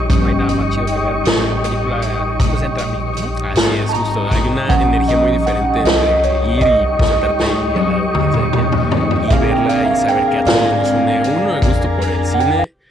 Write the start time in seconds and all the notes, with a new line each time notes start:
0.09 G1 F3 G3 C#4 D#4 C#5, kick, closed hi-hat
0.49 closed hi-hat
0.87 closed hi-hat
1.24 A1, snare, closed hi-hat
1.64 closed hi-hat
2.02 closed hi-hat
2.40 A#1, kick, closed hi-hat
2.78 closed hi-hat
3.17 closed hi-hat
3.53 G#1, closed hi-hat
3.57 snare
3.89 A5
3.93 A#5, closed hi-hat
4.31 kick, snare, closed hi-hat
4.67 A#1 F3 G3 C#4 D#4 C#5 F#5, kick, closed hi-hat
5.08 D#5, closed hi-hat
5.46 F#5, closed hi-hat
5.82 C2 F3 G3 C#4 D#5, closed hi-hat
5.87 snare
6.23 C#5, closed hi-hat
6.58 D5, kick, closed hi-hat
6.62 D#5
6.99 C#2, kick, snare
7.39 snare
7.76 high tom
8.14 D#2, mid tom
8.34 mid tom
8.53 mid tom
8.72 floor tom
8.91 floor tom
9.11 floor tom
9.28 A#2 D3 G#3 D4 G#4 A#4 E5 F5, kick, closed hi-hat
9.32 C4 G#4 F5
9.51 G5
9.66 D3 G#4 A#4 F5, closed hi-hat
9.86 E5
9.91 F5
10.08 G5, closed hi-hat
10.28 F5
10.46 G#2 D5 F5, snare, closed hi-hat
10.83 D3 G#3 C4, closed hi-hat
11.24 closed hi-hat
11.62 F2, kick, closed hi-hat
12.01 closed hi-hat
12.34 F#5
12.39 G5, closed hi-hat
12.59 F5